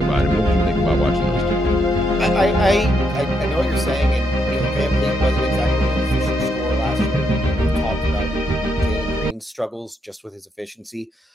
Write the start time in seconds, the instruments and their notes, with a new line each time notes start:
Already playing: sub bass F1, synth drone F3 C4 G#4 F5, french horn section G#3 F4, felt piano G#4 G#5, violin section C5 F5, impact
0.01 cello section F2, viola section G#3 F4, synth pluck C4
0.15 double bass section F1, cello section F2, synth pluck F3, viola section G#3 F4, taiko
0.31 cello section F2, synth pluck G#3, viola section G#3 F4
0.45 double bass section F1, cello section F2, synth pluck F3, viola section G#3 F4, taiko
0.60 cello section F2, viola section G#3 F4, synth pluck F4
0.75 double bass section F1, cello section F2, synth pluck G#3, viola section G#3 F4
0.90 cello section F2, synth pluck F3, viola section G#3 F4, taiko
1.05 double bass section F1, cello section F2, viola section G#3 F4, synth pluck C4
1.20 cello section F2, viola section G#3 F4, synth pluck F4
1.34 double bass section F1, cello section F2, synth pluck F3, viola section G#3 F4, felt piano F5
1.50 cello section F2, viola section G#3 F4, synth pluck G#3
1.65 double bass section F1, cello section F2, synth pluck F3, viola section G#3 F4, taiko
1.94 double bass section F1, cello section F2, viola section G#3 F4, synth pluck F4
2.09 cello section F2, synth pluck F3, viola section G#3 F4
2.25 double bass section F1, cello section F2, viola section G#3 F4, synth pluck G#3
2.39 cello section F2, viola section G#3 F4, synth pluck C4
2.53 double bass section F1, cello section F2, synth pluck F3, viola section G#3 F4, felt piano G#4 G#5, taiko
2.69 cello section F2, viola section G#3 F4, synth pluck G#3
2.82 sub bass C2, double bass section C2, cello section C2, synth pluck C3, french horn section D#3 D#4, synth drone D#3 C4 D#4 D#5, viola section G3 G4, violin section C5 D#5, taiko
2.98 cello section C2, viola section G3 G4, synth pluck C4
3.13 cello section C2, double bass section C2, synth pluck D#3, viola section G3 G4
3.28 cello section C2, synth pluck C3, viola section G3 G4, taiko
3.43 cello section C2, double bass section C2, viola section G3 G4, synth pluck G3
3.58 cello section C2, viola section G3 G4, synth pluck C4
3.72 double bass section C2, cello section C2, synth pluck C3, viola section G3 G4
3.86 cello section C2, synth pluck D#3, viola section G3 G4
4.02 double bass section C2, cello section C2, synth pluck C3, viola section G3 G4, taiko
4.32 double bass section C2, cello section C2, viola section G3 G4, synth pluck C4
4.47 cello section C2, synth pluck C3, viola section G3 G4
4.61 cello section C2, double bass section C2, synth pluck D#3, viola section G3 G4
4.77 cello section C2, synth pluck G3, viola section G3 G4
4.91 cello section C2, double bass section C2, synth pluck C3, viola section G3 G4, taiko
5.06 cello section C2, synth pluck D#3, viola section G3 G4
5.21 double bass section C2, cello section C2, synth pluck C3, viola section G3 G4, felt piano G5, taiko
5.36 cello section C2, viola section G3 G4, synth pluck C4
5.50 double bass section C2, cello section C2, synth pluck D#3, viola section G3 G4
5.65 cello section C2, synth pluck C3, viola section G3 G4, taiko
5.80 cello section C2, double bass section C2, viola section G3 G4, synth pluck G3
5.95 cello section C2, viola section G3 G4, synth pluck C4
6.09 cello section C2, double bass section C2, synth pluck C3, viola section G3 G4
6.25 cello section C2, synth pluck D#3, viola section G3 G4
6.40 cello section C2, double bass section C2, synth pluck C3, viola section G3 G4, felt piano D#5, taiko
6.70 cello section C2, double bass section C2, viola section G3 G4, synth pluck C4
6.84 cello section C2, synth pluck C3, viola section G3 G4
6.99 cello section C2, double bass section C2, synth pluck D#3, viola section G3 G4, taiko high
7.14 cello section C2, viola section G3 G4, synth pluck G3, taiko mid
7.29 double bass section C2, cello section C2, synth pluck C3, viola section G3 G4, taiko high
7.44 cello section C2, synth pluck D#3, viola section G3 G4, taiko low
7.58 sub bass D#1, double bass section D#2, cello section D#2, synth pluck D#3, synth drone G3 A#3 A#4 D#5, french horn section G3 D#4, viola section G3 G4, violin section A#4 D#5, taiko
7.74 cello section D#2, viola section G3 G4, synth pluck D#4
7.88 double bass section D#2, cello section D#2, viola section G3 G4, synth pluck G3, felt piano A#5
8.03 cello section D#2, synth pluck D#3, viola section G3 G4, taiko
8.18 double bass section D#2, cello section D#2, viola section G3 G4, synth pluck A#3
8.33 cello section D#2, viola section G3 G4, synth pluck D#4
8.48 double bass section D#2, cello section D#2, synth pluck D#3, viola section G3 G4
8.63 cello section D#2, synth pluck G3, viola section G3 G4
8.77 double bass section D#2, cello section D#2, synth pluck D#3, viola section G3 G4, taiko
9.07 cello section D#2, double bass section D#2, viola section G3 G4, synth pluck D#4
9.22 cello section D#2, synth pluck D#3, viola section G3 G4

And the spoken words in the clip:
about it. What did you think about watching those two? I, I I know what you're saying, and you know VanVleet wasn't exactly an efficient scorer last year, and we've talked about Jalen Green's struggles just with his efficiency.